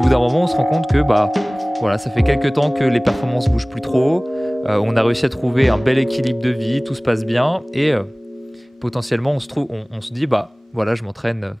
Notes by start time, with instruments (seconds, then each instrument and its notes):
Already playing: vibraphone E4 D5 F#5 G#5
0.03 kick, closed hi-hat, shaker
0.28 shaker
0.45 vibraphone D#4 C#5
0.49 vibraphone F5 F#5, shaker
0.58 vibraphone G5
0.73 shaker
0.89 kick, closed hi-hat, shaker
1.16 shaker
1.34 snare, shaker
1.59 shaker
1.75 closed hi-hat, shaker
2.00 shaker
2.16 vibraphone C#4 G#4, kick
2.21 vibraphone C5 F5
2.62 closed hi-hat
3.06 snare
3.46 kick, closed hi-hat
3.88 vibraphone C4 G4
3.92 vibraphone A#4 D#5
5.57 vibraphone A#3 F4
5.62 vibraphone G#4, kick, snare
5.69 vibraphone C#5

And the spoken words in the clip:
bout d'un moment, on se rend compte que bah voilà, ça fait quelques temps que les performances bougent plus trop. Euh, on a réussi à trouver un bel équilibre de vie, tout se passe bien et euh, potentiellement on se trouve, on, se dit bah voilà, je m'entraîne